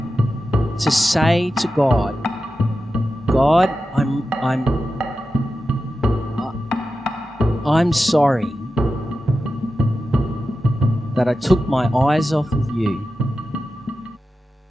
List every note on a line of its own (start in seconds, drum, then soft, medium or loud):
0.02 taiko high soft
0.18 taiko low-mid loud
0.18 taiko mid medium
0.18 taiko high medium
0.18 high woodblock soft
0.37 taiko high soft
0.53 taiko loud
0.53 taiko low-mid medium
0.53 taiko high medium
0.53 high woodblock medium
0.71 taiko high soft
0.87 taiko rim medium
0.87 taiko high medium
0.87 high woodblock soft
1.06 taiko high soft
1.22 taiko low-mid medium
1.22 taiko high medium
1.22 high woodblock soft
1.56 taiko rim medium
1.56 taiko high medium
1.56 high woodblock soft
1.75 taiko high soft
1.91 taiko loud
1.91 taiko low-mid loud
1.91 taiko high medium
1.91 high woodblock medium
2.09 taiko high soft
2.26 taiko rim medium
2.26 taiko high medium
2.43 taiko high soft
2.43 high woodblock soft
2.60 taiko low-mid medium
2.60 taiko high medium
2.60 high woodblock soft
2.77 taiko high soft
2.94 taiko low-mid loud
2.94 taiko high medium
2.94 high woodblock soft
3.12 taiko high soft
3.28 taiko loud
3.28 taiko mid medium
3.28 taiko high medium
3.28 high woodblock soft
3.46 taiko high soft
3.63 taiko rim medium
3.63 taiko high medium
3.63 high woodblock soft
3.81 taiko high soft
3.98 taiko mid loud
3.98 taiko high medium
3.98 high woodblock soft
4.32 taiko rim medium
4.32 taiko high medium
4.32 high woodblock soft
4.49 taiko high soft
4.66 taiko loud
4.66 taiko mid loud
4.66 taiko high medium
4.66 high woodblock soft
4.84 taiko high soft
5.00 taiko rim medium
5.00 taiko high medium
5.17 taiko high soft
5.17 high woodblock soft
5.35 taiko mid loud
5.35 taiko high medium
5.35 high woodblock soft
5.52 taiko high soft
5.69 taiko mid loud
5.69 taiko high medium
5.69 high woodblock soft
5.87 taiko high soft
6.03 taiko loud
6.03 taiko low-mid medium
6.03 taiko high medium
6.03 high woodblock medium
6.21 taiko high soft
6.38 taiko high soft
6.38 high woodblock soft
6.55 taiko low-mid medium
6.55 taiko high soft
6.71 taiko rim medium
6.71 taiko high medium
6.71 high woodblock soft
7.06 taiko rim medium
7.06 taiko high medium
7.06 high woodblock soft
7.23 taiko high soft
7.40 taiko loud
7.40 taiko low-mid medium
7.40 taiko high medium
7.40 high woodblock medium
7.58 taiko high soft
7.75 taiko low-mid medium
7.75 taiko high soft
7.91 taiko low-mid medium
7.91 taiko high soft
7.91 high woodblock soft
8.08 taiko high medium
8.08 high woodblock soft
8.25 taiko high soft
8.43 taiko high medium
8.43 high woodblock soft
8.59 taiko high soft
8.77 taiko loud
8.77 taiko low-mid loud
8.77 taiko mid medium
8.77 taiko high medium
8.77 high woodblock medium
8.94 taiko high soft
9.11 taiko high medium
9.11 high woodblock soft
9.28 taiko low-mid medium
9.28 taiko mid loud
9.28 taiko high soft
9.45 taiko high medium
9.45 high woodblock soft
9.63 taiko high medium
9.79 taiko low-mid loud
9.79 taiko mid medium
9.79 taiko high medium
9.79 high woodblock soft
9.98 taiko high soft
10.13 taiko medium
10.13 taiko low-mid loud
10.13 taiko mid loud
10.13 taiko high medium
10.13 high woodblock medium
10.32 taiko high soft
10.49 taiko high medium
10.64 taiko low-mid medium
10.64 taiko mid medium
10.64 taiko high soft
10.64 high woodblock soft
10.81 taiko low-mid loud
10.81 taiko mid loud
10.81 taiko high medium
10.81 high woodblock soft
11.00 taiko high soft
11.16 taiko high medium
11.16 high woodblock soft
11.34 taiko high soft
11.50 taiko medium
11.50 taiko low-mid medium
11.50 taiko mid medium
11.50 taiko high medium
11.50 high woodblock medium
11.68 taiko high soft
11.84 taiko low-mid medium
11.84 taiko mid medium
11.84 taiko high soft
11.84 high woodblock soft
12.01 taiko low-mid medium
12.01 taiko mid medium
12.01 taiko high soft
12.01 high woodblock soft
12.18 taiko high medium
12.18 high woodblock soft
12.35 taiko high soft
12.52 taiko medium
12.52 taiko low-mid medium
12.52 taiko mid medium
12.52 taiko high soft
12.52 high woodblock soft
12.69 taiko high soft
12.69 high woodblock soft
12.86 taiko high medium
12.86 high woodblock soft
13.04 taiko high soft
13.20 taiko low-mid medium
13.20 taiko mid medium
13.20 taiko high soft
13.20 high woodblock soft
13.37 taiko high soft
13.37 high woodblock soft
13.54 taiko high medium
13.54 high woodblock soft
13.71 taiko high soft
13.87 taiko high soft
13.87 high woodblock soft
14.05 taiko high soft
14.05 high woodblock soft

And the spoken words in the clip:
to say to God, God, I'm, I'm, uh, I'm sorry that I took my eyes off of you